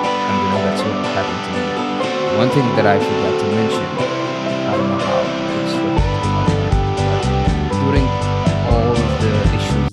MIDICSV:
0, 0, Header, 1, 6, 480
1, 0, Start_track
1, 0, Key_signature, 1, "major"
1, 0, Tempo, 494641
1, 43, Time_signature, 4, 2, 24, 8
1, 9591, End_track
2, 0, Start_track
2, 0, Title_t, "Clean electric guitar"
2, 0, Program_c, 0, 27
2, 61, Note_on_c, 0, 71, 93
2, 536, Note_off_c, 0, 71, 0
2, 540, Note_on_c, 0, 76, 84
2, 763, Note_off_c, 0, 76, 0
2, 767, Note_on_c, 0, 74, 88
2, 1212, Note_off_c, 0, 74, 0
2, 1944, Note_on_c, 0, 72, 95
2, 2420, Note_off_c, 0, 72, 0
2, 2424, Note_on_c, 0, 71, 73
2, 2662, Note_on_c, 0, 69, 77
2, 2682, Note_off_c, 0, 71, 0
2, 3130, Note_off_c, 0, 69, 0
2, 3142, Note_on_c, 0, 69, 79
2, 3614, Note_on_c, 0, 72, 91
2, 3649, Note_off_c, 0, 69, 0
2, 3841, Note_off_c, 0, 72, 0
2, 3853, Note_on_c, 0, 72, 96
2, 4326, Note_off_c, 0, 72, 0
2, 4330, Note_on_c, 0, 76, 92
2, 4570, Note_off_c, 0, 76, 0
2, 4587, Note_on_c, 0, 74, 81
2, 5042, Note_off_c, 0, 74, 0
2, 5790, Note_on_c, 0, 71, 91
2, 6272, Note_on_c, 0, 69, 70
2, 6293, Note_off_c, 0, 71, 0
2, 6508, Note_off_c, 0, 69, 0
2, 6511, Note_on_c, 0, 67, 76
2, 6973, Note_off_c, 0, 67, 0
2, 6984, Note_on_c, 0, 67, 74
2, 7324, Note_off_c, 0, 67, 0
2, 7324, Note_on_c, 0, 66, 74
2, 7441, Note_off_c, 0, 66, 0
2, 7477, Note_on_c, 0, 71, 90
2, 7701, Note_off_c, 0, 71, 0
2, 7712, Note_on_c, 0, 71, 96
2, 8195, Note_off_c, 0, 71, 0
2, 8199, Note_on_c, 0, 76, 90
2, 8422, Note_off_c, 0, 76, 0
2, 8426, Note_on_c, 0, 74, 94
2, 8881, Note_off_c, 0, 74, 0
2, 9591, End_track
3, 0, Start_track
3, 0, Title_t, "Overdriven electric guitar"
3, 0, Program_c, 1, 29
3, 62, Note_on_c, 1, 71, 89
3, 999, Note_off_c, 1, 71, 0
3, 1027, Note_on_c, 1, 71, 75
3, 1962, Note_off_c, 1, 71, 0
3, 1975, Note_on_c, 1, 57, 82
3, 1997, Note_on_c, 1, 72, 88
3, 2916, Note_off_c, 1, 57, 0
3, 2933, Note_on_c, 1, 57, 68
3, 2947, Note_off_c, 1, 72, 0
3, 2951, Note_on_c, 1, 72, 80
3, 3875, Note_off_c, 1, 57, 0
3, 3884, Note_off_c, 1, 72, 0
3, 5824, Note_on_c, 1, 71, 91
3, 6776, Note_off_c, 1, 71, 0
3, 6780, Note_on_c, 1, 71, 76
3, 7718, Note_off_c, 1, 71, 0
3, 7752, Note_on_c, 1, 71, 88
3, 8684, Note_off_c, 1, 71, 0
3, 8698, Note_on_c, 1, 71, 87
3, 9591, Note_off_c, 1, 71, 0
3, 9591, End_track
4, 0, Start_track
4, 0, Title_t, "Steel-string acoustic guitar"
4, 0, Program_c, 2, 25
4, 33, Note_on_c, 2, 55, 73
4, 43, Note_on_c, 2, 62, 71
4, 46, Note_on_c, 2, 59, 71
4, 54, Note_on_c, 2, 69, 78
4, 265, Note_off_c, 2, 69, 0
4, 275, Note_off_c, 2, 59, 0
4, 277, Note_on_c, 2, 69, 50
4, 278, Note_off_c, 2, 55, 0
4, 283, Note_off_c, 2, 62, 0
4, 287, Note_on_c, 2, 59, 45
4, 302, Note_on_c, 2, 62, 40
4, 506, Note_on_c, 2, 55, 62
4, 507, Note_off_c, 2, 62, 0
4, 515, Note_off_c, 2, 59, 0
4, 519, Note_on_c, 2, 62, 56
4, 520, Note_off_c, 2, 69, 0
4, 526, Note_on_c, 2, 59, 60
4, 531, Note_on_c, 2, 69, 64
4, 750, Note_off_c, 2, 69, 0
4, 755, Note_off_c, 2, 55, 0
4, 761, Note_off_c, 2, 62, 0
4, 761, Note_on_c, 2, 69, 45
4, 762, Note_off_c, 2, 59, 0
4, 774, Note_on_c, 2, 59, 42
4, 786, Note_on_c, 2, 62, 36
4, 996, Note_off_c, 2, 62, 0
4, 1003, Note_off_c, 2, 69, 0
4, 1005, Note_off_c, 2, 59, 0
4, 1007, Note_on_c, 2, 62, 80
4, 1010, Note_on_c, 2, 55, 66
4, 1016, Note_on_c, 2, 59, 85
4, 1028, Note_on_c, 2, 69, 78
4, 1228, Note_off_c, 2, 69, 0
4, 1239, Note_on_c, 2, 69, 47
4, 1243, Note_off_c, 2, 59, 0
4, 1246, Note_off_c, 2, 62, 0
4, 1247, Note_off_c, 2, 55, 0
4, 1255, Note_on_c, 2, 59, 45
4, 1268, Note_on_c, 2, 62, 40
4, 1482, Note_off_c, 2, 69, 0
4, 1486, Note_off_c, 2, 62, 0
4, 1489, Note_on_c, 2, 55, 66
4, 1490, Note_off_c, 2, 59, 0
4, 1498, Note_on_c, 2, 62, 62
4, 1510, Note_on_c, 2, 59, 64
4, 1514, Note_on_c, 2, 69, 80
4, 1702, Note_off_c, 2, 69, 0
4, 1713, Note_off_c, 2, 59, 0
4, 1714, Note_on_c, 2, 69, 63
4, 1725, Note_on_c, 2, 59, 55
4, 1727, Note_off_c, 2, 55, 0
4, 1731, Note_off_c, 2, 62, 0
4, 1744, Note_on_c, 2, 62, 48
4, 1957, Note_on_c, 2, 50, 71
4, 1960, Note_off_c, 2, 69, 0
4, 1965, Note_off_c, 2, 59, 0
4, 1966, Note_off_c, 2, 62, 0
4, 1969, Note_on_c, 2, 60, 77
4, 1975, Note_on_c, 2, 66, 84
4, 1978, Note_on_c, 2, 69, 76
4, 2185, Note_off_c, 2, 69, 0
4, 2197, Note_on_c, 2, 69, 52
4, 2200, Note_off_c, 2, 66, 0
4, 2201, Note_off_c, 2, 50, 0
4, 2207, Note_off_c, 2, 60, 0
4, 2212, Note_on_c, 2, 66, 46
4, 2219, Note_on_c, 2, 60, 44
4, 2432, Note_off_c, 2, 60, 0
4, 2436, Note_on_c, 2, 50, 59
4, 2441, Note_off_c, 2, 66, 0
4, 2441, Note_off_c, 2, 69, 0
4, 2444, Note_on_c, 2, 60, 63
4, 2452, Note_on_c, 2, 66, 63
4, 2456, Note_on_c, 2, 69, 64
4, 2665, Note_off_c, 2, 69, 0
4, 2676, Note_on_c, 2, 69, 48
4, 2680, Note_off_c, 2, 66, 0
4, 2681, Note_off_c, 2, 50, 0
4, 2685, Note_off_c, 2, 60, 0
4, 2691, Note_on_c, 2, 66, 47
4, 2700, Note_on_c, 2, 60, 42
4, 2904, Note_off_c, 2, 60, 0
4, 2908, Note_off_c, 2, 66, 0
4, 2912, Note_on_c, 2, 50, 75
4, 2915, Note_on_c, 2, 60, 75
4, 2916, Note_off_c, 2, 69, 0
4, 2919, Note_on_c, 2, 66, 71
4, 2928, Note_on_c, 2, 69, 75
4, 3141, Note_off_c, 2, 69, 0
4, 3153, Note_on_c, 2, 69, 50
4, 3156, Note_off_c, 2, 66, 0
4, 3159, Note_off_c, 2, 50, 0
4, 3160, Note_off_c, 2, 60, 0
4, 3167, Note_on_c, 2, 66, 46
4, 3180, Note_on_c, 2, 60, 40
4, 3399, Note_off_c, 2, 69, 0
4, 3403, Note_off_c, 2, 60, 0
4, 3406, Note_off_c, 2, 66, 0
4, 3409, Note_on_c, 2, 50, 58
4, 3415, Note_on_c, 2, 60, 68
4, 3421, Note_on_c, 2, 66, 64
4, 3432, Note_on_c, 2, 69, 63
4, 3632, Note_off_c, 2, 69, 0
4, 3640, Note_off_c, 2, 66, 0
4, 3643, Note_on_c, 2, 69, 56
4, 3647, Note_off_c, 2, 50, 0
4, 3650, Note_off_c, 2, 60, 0
4, 3652, Note_on_c, 2, 66, 46
4, 3664, Note_on_c, 2, 60, 38
4, 3866, Note_on_c, 2, 48, 79
4, 3867, Note_off_c, 2, 60, 0
4, 3869, Note_on_c, 2, 52, 83
4, 3876, Note_on_c, 2, 55, 73
4, 3878, Note_on_c, 2, 60, 81
4, 3882, Note_off_c, 2, 66, 0
4, 3882, Note_off_c, 2, 69, 0
4, 3886, Note_on_c, 2, 64, 78
4, 3886, Note_on_c, 2, 72, 77
4, 4110, Note_off_c, 2, 72, 0
4, 4116, Note_off_c, 2, 48, 0
4, 4117, Note_off_c, 2, 52, 0
4, 4121, Note_off_c, 2, 55, 0
4, 4121, Note_on_c, 2, 72, 50
4, 4122, Note_off_c, 2, 60, 0
4, 4126, Note_off_c, 2, 64, 0
4, 4138, Note_on_c, 2, 64, 47
4, 4143, Note_on_c, 2, 60, 44
4, 4153, Note_on_c, 2, 55, 41
4, 4342, Note_off_c, 2, 55, 0
4, 4354, Note_off_c, 2, 60, 0
4, 4354, Note_on_c, 2, 55, 58
4, 4363, Note_off_c, 2, 64, 0
4, 4364, Note_off_c, 2, 72, 0
4, 4366, Note_on_c, 2, 60, 62
4, 4374, Note_on_c, 2, 64, 63
4, 4380, Note_on_c, 2, 72, 62
4, 4585, Note_off_c, 2, 72, 0
4, 4597, Note_off_c, 2, 64, 0
4, 4597, Note_on_c, 2, 72, 52
4, 4600, Note_off_c, 2, 55, 0
4, 4606, Note_off_c, 2, 60, 0
4, 4609, Note_on_c, 2, 64, 45
4, 4618, Note_on_c, 2, 60, 50
4, 4621, Note_on_c, 2, 55, 38
4, 4842, Note_off_c, 2, 72, 0
4, 4846, Note_off_c, 2, 55, 0
4, 4848, Note_off_c, 2, 64, 0
4, 4848, Note_on_c, 2, 48, 76
4, 4852, Note_off_c, 2, 60, 0
4, 4855, Note_on_c, 2, 52, 75
4, 4858, Note_on_c, 2, 55, 72
4, 4861, Note_on_c, 2, 64, 69
4, 4865, Note_on_c, 2, 60, 79
4, 4871, Note_on_c, 2, 72, 85
4, 5073, Note_off_c, 2, 72, 0
4, 5081, Note_off_c, 2, 64, 0
4, 5085, Note_off_c, 2, 60, 0
4, 5085, Note_on_c, 2, 72, 46
4, 5087, Note_off_c, 2, 48, 0
4, 5091, Note_off_c, 2, 52, 0
4, 5092, Note_off_c, 2, 55, 0
4, 5093, Note_on_c, 2, 64, 40
4, 5097, Note_on_c, 2, 60, 41
4, 5106, Note_on_c, 2, 55, 42
4, 5311, Note_off_c, 2, 55, 0
4, 5322, Note_on_c, 2, 55, 71
4, 5324, Note_off_c, 2, 60, 0
4, 5325, Note_off_c, 2, 72, 0
4, 5329, Note_off_c, 2, 64, 0
4, 5336, Note_on_c, 2, 60, 65
4, 5344, Note_on_c, 2, 64, 67
4, 5349, Note_on_c, 2, 72, 67
4, 5553, Note_off_c, 2, 72, 0
4, 5559, Note_off_c, 2, 64, 0
4, 5562, Note_off_c, 2, 60, 0
4, 5564, Note_off_c, 2, 55, 0
4, 5565, Note_on_c, 2, 72, 59
4, 5571, Note_on_c, 2, 64, 52
4, 5573, Note_on_c, 2, 60, 46
4, 5582, Note_on_c, 2, 55, 47
4, 5785, Note_off_c, 2, 55, 0
4, 5796, Note_on_c, 2, 55, 64
4, 5800, Note_off_c, 2, 60, 0
4, 5801, Note_off_c, 2, 64, 0
4, 5804, Note_on_c, 2, 62, 71
4, 5805, Note_on_c, 2, 59, 75
4, 5806, Note_off_c, 2, 72, 0
4, 5816, Note_on_c, 2, 69, 74
4, 6017, Note_off_c, 2, 69, 0
4, 6029, Note_on_c, 2, 69, 54
4, 6033, Note_off_c, 2, 59, 0
4, 6039, Note_off_c, 2, 62, 0
4, 6041, Note_off_c, 2, 55, 0
4, 6045, Note_on_c, 2, 59, 46
4, 6051, Note_on_c, 2, 62, 38
4, 6260, Note_off_c, 2, 62, 0
4, 6264, Note_on_c, 2, 55, 59
4, 6270, Note_off_c, 2, 59, 0
4, 6271, Note_on_c, 2, 62, 53
4, 6277, Note_off_c, 2, 69, 0
4, 6282, Note_on_c, 2, 59, 66
4, 6294, Note_on_c, 2, 69, 64
4, 6501, Note_off_c, 2, 69, 0
4, 6512, Note_off_c, 2, 59, 0
4, 6513, Note_on_c, 2, 69, 46
4, 6515, Note_off_c, 2, 55, 0
4, 6519, Note_off_c, 2, 62, 0
4, 6524, Note_on_c, 2, 59, 46
4, 6537, Note_on_c, 2, 62, 42
4, 6757, Note_off_c, 2, 62, 0
4, 6759, Note_off_c, 2, 69, 0
4, 6764, Note_on_c, 2, 55, 65
4, 6765, Note_off_c, 2, 59, 0
4, 6769, Note_on_c, 2, 62, 77
4, 6781, Note_on_c, 2, 59, 79
4, 6790, Note_on_c, 2, 69, 79
4, 6978, Note_off_c, 2, 69, 0
4, 6989, Note_on_c, 2, 69, 47
4, 6999, Note_off_c, 2, 59, 0
4, 7001, Note_off_c, 2, 62, 0
4, 7005, Note_off_c, 2, 55, 0
4, 7011, Note_on_c, 2, 59, 42
4, 7013, Note_on_c, 2, 62, 39
4, 7224, Note_off_c, 2, 62, 0
4, 7227, Note_on_c, 2, 55, 66
4, 7236, Note_on_c, 2, 62, 63
4, 7238, Note_off_c, 2, 69, 0
4, 7240, Note_off_c, 2, 59, 0
4, 7251, Note_on_c, 2, 59, 68
4, 7251, Note_on_c, 2, 69, 66
4, 7457, Note_off_c, 2, 69, 0
4, 7469, Note_on_c, 2, 69, 47
4, 7475, Note_off_c, 2, 59, 0
4, 7476, Note_off_c, 2, 55, 0
4, 7481, Note_off_c, 2, 62, 0
4, 7487, Note_on_c, 2, 59, 42
4, 7504, Note_on_c, 2, 62, 44
4, 7710, Note_off_c, 2, 62, 0
4, 7717, Note_off_c, 2, 69, 0
4, 7718, Note_off_c, 2, 59, 0
4, 7722, Note_on_c, 2, 62, 80
4, 7724, Note_on_c, 2, 55, 68
4, 7729, Note_on_c, 2, 59, 78
4, 7735, Note_on_c, 2, 69, 72
4, 7951, Note_off_c, 2, 69, 0
4, 7962, Note_on_c, 2, 69, 50
4, 7963, Note_off_c, 2, 59, 0
4, 7964, Note_off_c, 2, 62, 0
4, 7965, Note_off_c, 2, 55, 0
4, 7975, Note_on_c, 2, 59, 40
4, 7990, Note_on_c, 2, 62, 42
4, 8203, Note_off_c, 2, 62, 0
4, 8204, Note_off_c, 2, 69, 0
4, 8206, Note_on_c, 2, 55, 63
4, 8210, Note_off_c, 2, 59, 0
4, 8214, Note_on_c, 2, 62, 65
4, 8228, Note_on_c, 2, 59, 57
4, 8229, Note_on_c, 2, 69, 62
4, 8443, Note_off_c, 2, 69, 0
4, 8446, Note_off_c, 2, 55, 0
4, 8450, Note_off_c, 2, 62, 0
4, 8455, Note_on_c, 2, 69, 48
4, 8457, Note_off_c, 2, 59, 0
4, 8470, Note_on_c, 2, 59, 43
4, 8478, Note_on_c, 2, 62, 43
4, 8677, Note_off_c, 2, 62, 0
4, 8680, Note_off_c, 2, 59, 0
4, 8686, Note_on_c, 2, 55, 75
4, 8689, Note_on_c, 2, 62, 74
4, 8690, Note_off_c, 2, 69, 0
4, 8691, Note_on_c, 2, 59, 88
4, 8701, Note_on_c, 2, 69, 82
4, 8911, Note_off_c, 2, 69, 0
4, 8923, Note_on_c, 2, 69, 53
4, 8926, Note_off_c, 2, 55, 0
4, 8927, Note_off_c, 2, 62, 0
4, 8928, Note_off_c, 2, 59, 0
4, 8939, Note_on_c, 2, 59, 48
4, 8942, Note_on_c, 2, 62, 47
4, 9160, Note_off_c, 2, 62, 0
4, 9163, Note_on_c, 2, 55, 72
4, 9164, Note_off_c, 2, 69, 0
4, 9166, Note_off_c, 2, 59, 0
4, 9172, Note_on_c, 2, 62, 75
4, 9178, Note_on_c, 2, 59, 75
4, 9180, Note_on_c, 2, 69, 76
4, 9394, Note_off_c, 2, 69, 0
4, 9404, Note_off_c, 2, 55, 0
4, 9405, Note_on_c, 2, 69, 54
4, 9408, Note_off_c, 2, 62, 0
4, 9411, Note_off_c, 2, 59, 0
4, 9422, Note_on_c, 2, 59, 56
4, 9433, Note_on_c, 2, 62, 41
4, 9591, Note_off_c, 2, 59, 0
4, 9591, Note_off_c, 2, 62, 0
4, 9591, Note_off_c, 2, 69, 0
4, 9591, End_track
5, 0, Start_track
5, 0, Title_t, "Picked electric bass"
5, 0, Program_c, 3, 34
5, 5803, Note_on_c, 3, 31, 83
5, 5978, Note_off_c, 3, 31, 0
5, 6048, Note_on_c, 3, 31, 78
5, 6221, Note_off_c, 3, 31, 0
5, 6288, Note_on_c, 3, 31, 78
5, 6461, Note_off_c, 3, 31, 0
5, 6527, Note_on_c, 3, 31, 83
5, 6701, Note_off_c, 3, 31, 0
5, 6778, Note_on_c, 3, 31, 93
5, 6947, Note_off_c, 3, 31, 0
5, 7019, Note_on_c, 3, 36, 75
5, 7188, Note_off_c, 3, 36, 0
5, 7252, Note_on_c, 3, 38, 86
5, 7424, Note_off_c, 3, 38, 0
5, 7495, Note_on_c, 3, 43, 91
5, 7666, Note_off_c, 3, 43, 0
5, 7732, Note_on_c, 3, 31, 91
5, 7904, Note_off_c, 3, 31, 0
5, 7968, Note_on_c, 3, 31, 81
5, 8141, Note_off_c, 3, 31, 0
5, 8214, Note_on_c, 3, 31, 87
5, 8385, Note_off_c, 3, 31, 0
5, 8455, Note_on_c, 3, 31, 81
5, 8625, Note_off_c, 3, 31, 0
5, 8694, Note_on_c, 3, 38, 91
5, 8865, Note_off_c, 3, 38, 0
5, 8927, Note_on_c, 3, 31, 81
5, 9100, Note_off_c, 3, 31, 0
5, 9173, Note_on_c, 3, 31, 83
5, 9344, Note_off_c, 3, 31, 0
5, 9412, Note_on_c, 3, 37, 92
5, 9583, Note_off_c, 3, 37, 0
5, 9591, End_track
6, 0, Start_track
6, 0, Title_t, "Drums"
6, 5806, Note_on_c, 9, 36, 104
6, 5806, Note_on_c, 9, 42, 65
6, 5903, Note_off_c, 9, 36, 0
6, 5903, Note_off_c, 9, 42, 0
6, 6049, Note_on_c, 9, 42, 53
6, 6146, Note_off_c, 9, 42, 0
6, 6286, Note_on_c, 9, 42, 73
6, 6287, Note_on_c, 9, 38, 108
6, 6383, Note_off_c, 9, 42, 0
6, 6384, Note_off_c, 9, 38, 0
6, 6522, Note_on_c, 9, 42, 62
6, 6526, Note_on_c, 9, 36, 81
6, 6619, Note_off_c, 9, 42, 0
6, 6623, Note_off_c, 9, 36, 0
6, 6766, Note_on_c, 9, 42, 74
6, 6863, Note_off_c, 9, 42, 0
6, 7011, Note_on_c, 9, 42, 62
6, 7108, Note_off_c, 9, 42, 0
6, 7250, Note_on_c, 9, 36, 74
6, 7255, Note_on_c, 9, 42, 75
6, 7256, Note_on_c, 9, 38, 103
6, 7347, Note_off_c, 9, 36, 0
6, 7352, Note_off_c, 9, 42, 0
6, 7353, Note_off_c, 9, 38, 0
6, 7497, Note_on_c, 9, 42, 55
6, 7594, Note_off_c, 9, 42, 0
6, 7732, Note_on_c, 9, 36, 109
6, 7741, Note_on_c, 9, 42, 76
6, 7829, Note_off_c, 9, 36, 0
6, 7838, Note_off_c, 9, 42, 0
6, 7974, Note_on_c, 9, 42, 58
6, 8071, Note_off_c, 9, 42, 0
6, 8214, Note_on_c, 9, 42, 87
6, 8215, Note_on_c, 9, 38, 103
6, 8311, Note_off_c, 9, 42, 0
6, 8312, Note_off_c, 9, 38, 0
6, 8451, Note_on_c, 9, 36, 80
6, 8452, Note_on_c, 9, 42, 62
6, 8548, Note_off_c, 9, 36, 0
6, 8549, Note_off_c, 9, 42, 0
6, 8694, Note_on_c, 9, 42, 85
6, 8791, Note_off_c, 9, 42, 0
6, 8808, Note_on_c, 9, 38, 33
6, 8905, Note_off_c, 9, 38, 0
6, 8934, Note_on_c, 9, 42, 59
6, 9031, Note_off_c, 9, 42, 0
6, 9053, Note_on_c, 9, 38, 29
6, 9150, Note_off_c, 9, 38, 0
6, 9169, Note_on_c, 9, 36, 80
6, 9173, Note_on_c, 9, 42, 67
6, 9174, Note_on_c, 9, 38, 102
6, 9266, Note_off_c, 9, 36, 0
6, 9270, Note_off_c, 9, 42, 0
6, 9271, Note_off_c, 9, 38, 0
6, 9415, Note_on_c, 9, 42, 56
6, 9512, Note_off_c, 9, 42, 0
6, 9591, End_track
0, 0, End_of_file